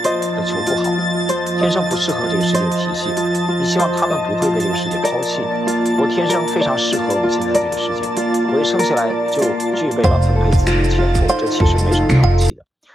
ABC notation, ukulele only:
X:1
M:4/4
L:1/8
Q:"Swing 16ths" 1/4=96
K:Fmix
V:1 name="Ukulele"
[ce]2 F F c e F F | [ce]2 F F c e F F | [Bd]2 F F B d F F | [Bd]2 F F B d F F |
c A F F c A F F |]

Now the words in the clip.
的球不好，天生不适合这个世界的体系。你希望他们不会被这个世界抛弃。我天生非常适合我们现在这个世界，我一生下来就具备了分配资金的天赋，这其实没什么了不起的。